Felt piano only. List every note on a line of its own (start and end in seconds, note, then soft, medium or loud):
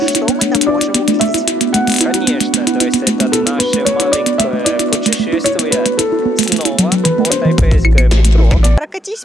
0.00 0.70 C#5 medium
0.66 1.22 D5 medium
1.20 1.75 E5 medium
1.73 2.76 F#5 medium
3.32 3.38 A4 medium
3.58 3.87 B4 medium
3.85 4.13 C#5 medium
4.12 4.37 D5 medium
4.38 4.44 E5 loud
4.65 5.15 D5 medium
5.44 5.50 C#5 loud
5.71 5.99 B4 medium
5.97 7.27 A4 medium
7.04 7.29 B4 medium
7.30 8.68 C5 medium
8.63 8.78 D5 loud